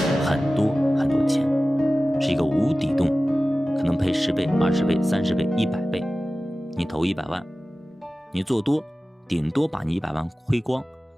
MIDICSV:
0, 0, Header, 1, 2, 480
1, 0, Start_track
1, 0, Key_signature, -6, "minor"
1, 0, Tempo, 685714
1, 57, Time_signature, 6, 3, 24, 8
1, 1499, Tempo, 754717
1, 2459, Tempo, 848656
1, 6084, End_track
2, 0, Start_track
2, 0, Title_t, "Steel-string acoustic guitar"
2, 0, Program_c, 0, 25
2, 0, Note_on_c, 0, 58, 60
2, 0, Note_on_c, 0, 63, 56
2, 0, Note_on_c, 0, 70, 58
2, 60, Note_on_c, 0, 49, 59
2, 101, Note_off_c, 0, 58, 0
2, 102, Note_off_c, 0, 70, 0
2, 291, Note_off_c, 0, 63, 0
2, 294, Note_on_c, 0, 63, 40
2, 527, Note_on_c, 0, 61, 45
2, 765, Note_off_c, 0, 63, 0
2, 768, Note_on_c, 0, 63, 57
2, 998, Note_off_c, 0, 61, 0
2, 1007, Note_on_c, 0, 61, 42
2, 1250, Note_off_c, 0, 63, 0
2, 1253, Note_on_c, 0, 63, 43
2, 1490, Note_off_c, 0, 49, 0
2, 1498, Note_on_c, 0, 49, 52
2, 1733, Note_off_c, 0, 63, 0
2, 1735, Note_on_c, 0, 63, 39
2, 1967, Note_off_c, 0, 61, 0
2, 1974, Note_on_c, 0, 61, 45
2, 2220, Note_off_c, 0, 63, 0
2, 2222, Note_on_c, 0, 63, 50
2, 2461, Note_off_c, 0, 61, 0
2, 2468, Note_on_c, 0, 61, 37
2, 2694, Note_off_c, 0, 63, 0
2, 2696, Note_on_c, 0, 63, 36
2, 2895, Note_off_c, 0, 49, 0
2, 2897, Note_on_c, 0, 51, 45
2, 2929, Note_on_c, 0, 54, 43
2, 2949, Note_off_c, 0, 61, 0
2, 2952, Note_on_c, 0, 58, 49
2, 2972, Note_off_c, 0, 63, 0
2, 2974, Note_on_c, 0, 63, 49
2, 2997, Note_on_c, 0, 70, 50
2, 4877, Note_off_c, 0, 51, 0
2, 4909, Note_off_c, 0, 54, 0
2, 4931, Note_off_c, 0, 58, 0
2, 4954, Note_off_c, 0, 63, 0
2, 4977, Note_off_c, 0, 70, 0
2, 6084, End_track
0, 0, End_of_file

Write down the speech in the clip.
很多很多钱。是一个无底洞，可能赔十倍、二十倍、三十倍、一百倍。你投一百万，你做多，顶多把你一百万亏光；